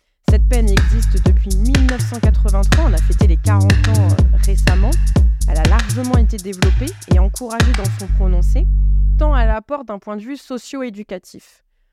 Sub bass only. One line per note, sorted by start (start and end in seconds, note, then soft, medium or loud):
0.28 1.21 G1 medium
1.50 1.76 G1 medium
1.75 1.85 A#1 medium
2.23 3.16 G1 medium
3.45 4.14 G2 medium
4.19 5.11 G1 loud
5.40 5.66 G1 medium
5.65 5.75 A#1 medium
8.08 9.51 G1 loud